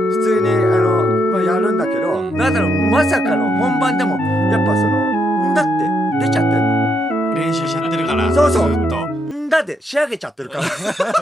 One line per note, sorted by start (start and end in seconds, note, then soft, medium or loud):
0.00 0.15 F#3 soft
0.00 1.32 F#4 medium
0.00 1.82 A4 medium
0.14 0.37 A3 soft
0.37 1.17 A2 medium
0.37 0.64 C#4 soft
0.62 0.87 F#4 soft
0.86 1.10 C#4 soft
1.09 1.35 A3 soft
1.33 1.59 F#3 soft
1.33 1.83 F#4 soft
1.58 1.84 A3 soft
1.82 2.08 C#4 soft
1.82 2.13 E4 soft
1.82 2.13 C#5 soft
2.07 2.30 F#4 soft
2.30 3.10 F#2 soft
2.30 2.55 D#3 soft
2.30 2.80 D#4 soft
2.30 3.27 D#5 medium
2.54 2.81 F#3 soft
2.79 3.03 A3 soft
2.79 4.19 C#4 soft
3.02 3.26 C#4 soft
3.25 3.49 A3 soft
3.25 4.18 F#5 medium
3.47 3.72 F#3 soft
3.70 3.94 D#3 soft
3.93 4.16 F#3 soft
4.17 4.97 G#2 soft
4.17 4.42 D#3 soft
4.17 4.67 C4 soft
4.17 5.15 A5 medium
4.41 4.66 F#3 soft
4.65 4.90 G#3 soft
4.65 5.14 D#4 soft
4.88 5.14 C4 soft
5.12 5.38 G#3 soft
5.12 5.61 E4 soft
5.12 6.14 G#5 medium
5.37 5.62 F#3 soft
5.60 5.88 D#3 soft
5.60 6.13 D#4 soft
5.87 6.11 F#3 soft
6.11 6.93 A2 soft
6.11 6.38 C#3 soft
6.11 7.09 C#4 medium
6.11 7.11 F#5 medium
6.36 6.62 E3 soft
6.60 6.87 A3 soft
6.85 7.12 C#4 soft
7.10 7.36 A3 soft
7.10 8.10 E4 soft
7.10 8.74 E5 medium
7.34 7.61 E3 soft
7.60 7.86 C#3 soft
7.84 8.08 E3 soft
8.08 8.92 E2 soft
8.08 8.33 A3 soft
8.08 8.60 F#4 soft
8.32 8.59 C#4 soft
8.57 8.84 A3 soft
8.57 8.91 E4 soft
8.73 8.84 F#5 soft
8.82 9.09 E3 soft
8.82 8.93 E5 soft
8.91 9.03 D#5 soft
9.02 9.09 E5 soft
9.07 9.31 C#3 soft
9.07 9.31 D#4 soft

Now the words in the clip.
普通にあの、まあ、やるんだけど、んなんだろうまさかの本番でも、やっぱそのんだって出ちゃってんの練習しちゃってるからそうそう。ずっと。んだって仕上げちゃってるから。